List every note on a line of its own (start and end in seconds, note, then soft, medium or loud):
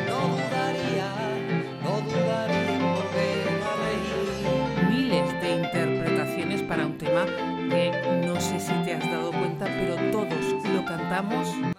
0.00 0.13 C2 medium
0.06 0.17 A#3 soft
0.06 0.17 D4 soft
0.06 0.17 G4 medium
0.06 0.38 F5 medium
0.17 0.45 D2 medium
0.17 0.29 D3 medium
0.17 0.29 F3 medium
0.17 0.29 A#3 medium
0.17 0.29 D4 medium
0.17 0.29 G4 medium
0.38 0.50 E5 medium
0.50 1.02 E2 medium
0.50 0.71 E3 medium
0.50 0.71 B3 medium
0.50 0.71 D4 medium
0.50 0.71 G4 medium
0.50 0.81 D5 medium
0.83 0.94 E3 medium
0.83 0.94 B3 medium
0.83 0.94 D4 medium
0.83 0.95 G4 medium
1.15 1.67 A1 medium
1.15 1.35 C#3 medium
1.15 1.35 E3 medium
1.15 1.35 A3 medium
1.15 1.35 C#4 medium
1.15 1.34 G4 medium
1.35 1.47 A3 soft
1.35 1.47 C#4 soft
1.35 1.47 G4 medium
1.48 1.59 C#3 medium
1.48 1.59 E3 medium
1.48 1.59 A3 medium
1.48 1.59 C#4 medium
1.48 1.59 G4 medium
1.80 2.32 D2 medium
1.80 2.01 D3 medium
1.80 2.01 F3 medium
1.80 2.01 C4 medium
1.80 2.01 D4 medium
1.80 2.01 A4 medium
2.13 2.24 D3 medium
2.13 2.24 F3 medium
2.13 2.24 C4 medium
2.13 2.24 D4 medium
2.13 2.25 A4 medium
2.13 2.47 C5 medium
2.45 2.97 A1 medium
2.45 2.65 D3 medium
2.45 2.65 F3 medium
2.45 2.65 C4 medium
2.45 2.65 D4 medium
2.45 2.65 A4 medium
2.45 2.66 D5 medium
2.66 2.79 C4 soft
2.66 2.78 D4 soft
2.66 2.78 A4 soft
2.66 2.80 F5 medium
2.79 2.90 D3 medium
2.79 2.90 F3 medium
2.79 2.90 C4 medium
2.79 2.90 D4 medium
2.79 2.90 A4 medium
2.79 3.00 C5 medium
3.00 3.11 D5 medium
3.09 3.62 E2 medium
3.09 3.31 E3 medium
3.09 3.32 A#3 medium
3.09 3.32 D4 medium
3.09 3.32 G4 medium
3.09 3.32 C5 medium
3.32 3.43 A#4 medium
3.44 3.55 E3 medium
3.44 3.55 A#3 medium
3.44 3.55 D4 medium
3.44 3.55 G4 medium
3.44 3.65 D5 medium
3.65 4.26 C#5 medium
3.74 4.27 A1 medium
3.74 3.96 C#3 medium
3.74 3.96 E3 medium
3.74 3.96 A3 medium
3.74 3.96 C#4 medium
3.74 3.95 G4 medium
3.96 4.09 A3 soft
3.96 4.09 C#4 soft
3.96 4.08 G4 soft
4.10 4.21 C#3 medium
4.10 4.21 E3 medium
4.10 4.21 A3 medium
4.10 4.21 C#4 medium
4.10 4.21 G4 medium
4.41 4.93 D2 medium
4.41 4.63 D3 medium
4.41 4.63 F3 medium
4.41 4.63 C4 medium
4.41 4.63 D4 medium
4.41 4.63 A4 medium
4.45 4.65 C5 medium
4.65 4.76 A#4 medium
4.76 4.86 D3 medium
4.76 4.86 F3 medium
4.76 4.86 C4 medium
4.76 4.86 D4 medium
4.76 4.86 A4 medium
4.76 5.09 A4 medium
4.96 5.08 C4 soft
4.96 5.08 D4 soft
4.96 5.07 A4 soft
5.06 5.59 A1 medium
5.06 5.28 D3 medium
5.06 5.28 F3 medium
5.06 5.28 C4 medium
5.06 5.29 D4 medium
5.06 5.29 A4 medium
5.10 5.27 C5 medium
5.30 5.43 D5 medium
5.41 5.51 D3 medium
5.41 5.52 F3 medium
5.41 5.52 C4 medium
5.41 5.52 D4 medium
5.41 5.52 A4 medium
5.41 5.62 C5 medium
5.63 5.73 F5 medium
5.72 6.24 C2 medium
5.72 5.93 C3 medium
5.72 5.93 G3 medium
5.72 5.94 A#3 medium
5.72 5.94 E4 medium
5.72 5.94 G4 medium
5.72 6.06 E5 medium
6.06 6.16 C3 medium
6.06 6.16 G3 medium
6.06 6.16 A#3 medium
6.06 6.17 E4 medium
6.06 6.17 G4 medium
6.06 6.37 E5 medium
6.27 6.38 A#3 soft
6.27 6.38 E4 soft
6.27 6.38 G4 medium
6.36 6.89 G1 medium
6.36 6.59 C3 medium
6.36 6.59 G3 medium
6.36 6.59 A#3 medium
6.36 6.59 E4 medium
6.40 6.60 G4 medium
6.40 6.89 G5 medium
6.71 6.82 C3 medium
6.71 6.82 G3 medium
6.71 6.82 A#3 medium
6.71 6.82 E4 medium
6.71 6.82 G4 medium
7.02 7.55 F2 medium
7.02 7.24 F3 medium
7.02 7.24 C4 medium
7.02 7.25 E4 medium
7.02 7.25 A4 medium
7.02 7.25 C5 medium
7.27 7.37 A#4 medium
7.36 7.47 F3 medium
7.36 7.48 C4 medium
7.36 7.47 E4 medium
7.36 7.48 A4 medium
7.36 7.67 A4 medium
7.57 7.69 C4 soft
7.57 7.69 E4 medium
7.57 7.69 A4 medium
7.67 8.20 C2 medium
7.67 7.90 F3 medium
7.67 7.90 C4 medium
7.67 7.90 E4 medium
7.67 7.90 A4 medium
7.67 7.88 C5 medium
7.93 7.97 D5 medium
8.02 8.13 F3 medium
8.02 8.13 C4 medium
8.02 8.13 E4 medium
8.02 8.13 A4 medium
8.02 8.23 C5 medium
8.22 8.27 G5 medium
8.33 8.59 G2 medium
8.33 8.55 D3 medium
8.33 8.55 F3 medium
8.33 8.55 B3 medium
8.33 8.55 D4 medium
8.33 8.56 G4 medium
8.33 8.68 F5 medium
8.65 8.94 F2 medium
8.65 8.78 D3 medium
8.65 8.78 F3 medium
8.65 8.78 B3 medium
8.65 8.78 D4 medium
8.65 8.79 G4 medium
8.69 9.00 F5 medium
8.87 8.99 B3 soft
8.87 8.99 D4 medium
8.87 8.99 G4 medium
8.98 9.26 E2 medium
8.98 9.20 D3 medium
8.98 9.20 F3 medium
8.98 9.20 B3 medium
8.98 9.21 D4 medium
8.98 9.20 G4 medium
8.98 9.49 G5 medium
9.31 9.59 D2 medium
9.31 9.43 D3 medium
9.31 9.43 F3 medium
9.31 9.43 B3 medium
9.31 9.44 D4 medium
9.31 9.44 G4 medium
9.63 10.16 C2 medium
9.63 9.85 C3 medium
9.63 9.85 G3 medium
9.63 9.86 B3 medium
9.63 9.86 E4 medium
9.63 9.86 G4 medium
9.63 10.27 E5 medium
9.97 10.08 C3 medium
9.97 10.08 G3 medium
9.97 10.08 B3 medium
9.97 10.09 E4 medium
9.97 10.09 G4 medium
10.17 10.29 B3 soft
10.17 10.30 E4 soft
10.17 10.30 G4 medium
10.30 10.82 G1 medium
10.30 10.51 C3 medium
10.30 10.51 G3 medium
10.30 10.51 B3 medium
10.30 10.51 E4 medium
10.30 10.51 G4 medium
10.30 10.64 A5 loud
10.64 10.75 C3 medium
10.64 10.75 G3 medium
10.64 10.75 B3 medium
10.64 10.75 E4 medium
10.64 10.75 G4 medium
10.64 10.86 G5 medium
10.86 11.30 F5 medium
10.95 11.48 F2 medium
10.95 11.18 F3 medium
10.95 11.18 C4 medium
10.95 11.18 D#4 medium
10.95 11.18 A4 medium
11.30 11.40 F3 medium
11.30 11.41 C4 medium
11.30 11.41 D#4 medium
11.30 11.41 A4 loud
11.51 11.61 C4 soft
11.51 11.62 D#4 soft
11.51 11.62 A4 medium
11.61 11.73 C2 medium
11.61 11.73 F3 medium
11.61 11.73 C4 medium
11.61 11.73 D#4 medium
11.61 11.73 A4 medium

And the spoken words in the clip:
no dudaría, no dudaría en volver a reír. Miles de interpretaciones para un tema que no sé si te has dado cuenta, pero todos lo cantamos